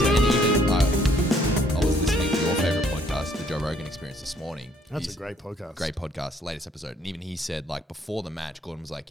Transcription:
Already playing: C3 D#3 F3 G#3 C4 D#4 F4 G#4
0.04 C2 G#4, muted clean electric guitar stroke, closed hi-hat
0.17 A#3, kick, closed hi-hat
0.30 muted clean electric guitar stroke, snare
0.42 closed hi-hat
0.55 A#1 G3, closed hi-hat
0.68 G#3, closed hi-hat
0.80 C2, kick, closed hi-hat
0.93 G3, closed hi-hat
1.06 C2, muted clean electric guitar stroke, kick, closed hi-hat
1.18 F3, closed hi-hat
1.31 snare
1.44 G#1, closed hi-hat
1.56 C2 G3, closed hi-hat
1.69 D2, closed hi-hat
1.81 D#2 D#3 G3 A#3 D4 D#4 G4 A#4 D5, kick, closed hi-hat
1.95 closed hi-hat
2.07 D#2 A#4, muted clean electric guitar stroke, kick, closed hi-hat
2.20 D4, closed hi-hat
2.33 muted clean electric guitar stroke, snare
2.46 closed hi-hat
2.58 F2 C4 D5, closed hi-hat
2.71 D4, closed hi-hat
2.84 D#2 A#3 C5, kick, closed hi-hat
2.96 muted clean electric guitar stroke, closed hi-hat
3.09 D#2 D5, kick, closed hi-hat
3.22 A#3, closed hi-hat
3.34 G3, snare
3.47 D2, muted clean electric guitar stroke, closed hi-hat
3.59 A#1 A#2 D3 F3 G#3 A#3 D4 F4 G#4 A#4, kick, closed hi-hat
3.73 G#1 G#3, closed hi-hat
3.85 A#1 A#3 D5, closed hi-hat
3.98 closed hi-hat
4.11 A#1, muted clean electric guitar stroke, closed hi-hat
4.23 C4, kick, closed hi-hat
4.36 muted clean electric guitar stroke, snare
4.49 closed hi-hat
4.62 D2 A#3, closed hi-hat
4.74 D4, closed hi-hat
4.87 D2, kick, closed hi-hat
5.00 C4, closed hi-hat
5.12 A#1, muted clean electric guitar stroke, kick, closed hi-hat
5.25 A#3, closed hi-hat
5.38 F5, snare
5.50 A#1, snare
5.63 G1 C4 A#5, snare
5.76 G#1, snare

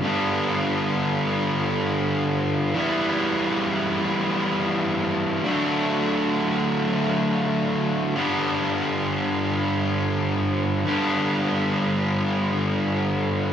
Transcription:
0.02 G2 D3 G3 B3 D4
2.74 E3 G3 B3 E4
5.44 D3 F#3 A3 D4
8.15 G2 D3 G3 B3 D4 G4
10.86 G2 D3 G3 B3 D4 G4

